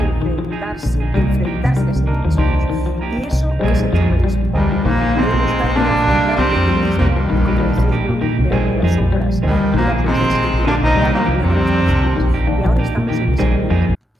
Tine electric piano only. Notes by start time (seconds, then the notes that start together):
Already playing: C4 D#4 G#4
1.76 D4 D#4 A#4
2.07 D4 D#4 A#4
2.37 D4 D#4 C5
2.99 A#5
3.16 G5
3.30 D#5
3.59 G#3 C4 D#4
4.53 C4 D#4 G#4
5.14 C4 D#4 F4
6.06 C3 A#3 D4
6.98 D#3 A#3 F4
7.60 D#3 A#3 D4
8.50 D#3 G#3 C4
9.42 D#3 G#3 C4
10.03 D#3 G#3 A#3
10.95 D#3 A#3 D4
11.86 D#3 A#3 D4
12.46 D#3 A#3 D4
13.38 D#3 G#3 C4